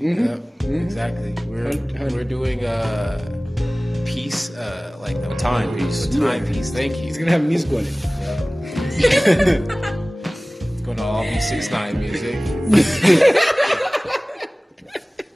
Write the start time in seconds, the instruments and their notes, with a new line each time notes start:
0.60 fretless electric bass A#1, reed electric piano A#2 F3 C#4 G#4 C5, kick, closed hi-hat
0.98 closed hi-hat
1.36 cross-stick, closed hi-hat
1.72 fretless electric bass C2, closed hi-hat
2.09 closed hi-hat
2.45 fretless electric bass G#1, kick, closed hi-hat
2.82 fretless electric bass A#1, reed electric piano A#2 F3 D4 G#4 C5, cross-stick, closed hi-hat
3.06 fretless electric bass A#1, kick
3.19 fretless electric bass F1, closed hi-hat
3.57 fretless electric bass A#1, reed electric piano A#2 F3 C#4 G#4 B4, kick, closed hi-hat, crash, muted conga
3.67 reed electric piano C5
3.94 closed hi-hat, high conga
4.30 snare, clap, closed hi-hat, muted conga
4.68 closed hi-hat, low conga
5.04 fretless electric bass C2, reed electric piano A#2 F3 C#4 G#4, closed hi-hat, muted conga
5.09 reed electric piano B4
5.16 reed electric piano C5
5.30 clean electric guitar A#4 C#5
5.42 fretless electric bass A#1, clean electric guitar G#4 C5, kick, closed hi-hat, high conga
5.65 clean electric guitar F4 G#4, high conga
5.79 fretless electric bass A#1, reed electric piano A#2 F3 D4 G#4, snare, clap, closed hi-hat, muted conga
5.83 reed electric piano C5
6.03 fretless electric bass D2, kick
6.15 open hi-hat, high conga, low conga
6.40 fretless electric bass A#1
6.53 fretless electric bass D#2, reed electric piano D#3 A#3 C#4 F4 G4 C5, kick, closed hi-hat, muted conga
6.77 muted conga
6.91 closed hi-hat, high conga
7.29 snare, clap, closed hi-hat
7.51 muted conga
7.65 fretless electric bass C#2, closed hi-hat, low conga
8.02 fretless electric bass C#2, reed electric piano F5, kick, closed hi-hat, muted conga
8.27 reed electric piano G4 D#5
8.38 fretless electric bass D#2, reed electric piano F4 C#5, kick, closed hi-hat, high conga
8.61 reed electric piano D#4 C5, high conga
8.74 fretless electric bass D#2, reed electric piano D#3 A#3 C#4 F4 F#4 C5, snare, clap, closed hi-hat, muted conga
8.84 reed electric piano G4
8.99 fretless electric bass C#2, kick
9.11 open hi-hat, high conga, low conga
9.35 fretless electric bass D#2, kick
9.49 fretless electric bass G#1, reed electric piano G#3 D#4 F4 A#4, kick, closed hi-hat
9.53 reed electric piano B4
9.59 reed electric piano C5
9.86 closed hi-hat, high conga
10.23 snare, clap, closed hi-hat, muted conga
10.47 muted conga
10.60 fretless electric bass A#1, closed hi-hat, low conga
10.98 fretless electric bass G#1, reed electric piano G#3 D#4 F4 A#4 D#5, closed hi-hat
11.34 fretless electric bass G#1, clean electric guitar F5, kick, closed hi-hat, high conga
11.58 clean electric guitar C5 D#5, high conga
11.71 muted fretless electric bass stroke, snare, clap, closed hi-hat
11.95 fretless electric bass C2, clean electric guitar G#4 C5, kick, muted conga
12.07 clean electric guitar G4 A#4, open hi-hat, high conga, low conga
12.33 fretless electric bass C2, clean electric guitar F4 G#4
12.45 fretless electric bass F1, reed electric piano F3 C4 D#4 G4 A4, kick, closed hi-hat, muted conga
12.69 muted conga
12.83 closed hi-hat, high conga